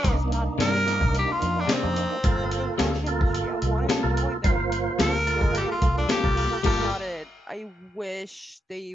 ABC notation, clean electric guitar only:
X:1
M:4/4
L:1/8
Q:1/4=109
K:Gm
V:1 name="Clean electric guitar"
z2 [C,E,B,D] z3 [C,E,B,D] z | z2 [G,B,FA] z3 [G,B,FA] z | z2 [G,B,FA] z3 [G,B,FA] z | [G,B,FA] z6 z |]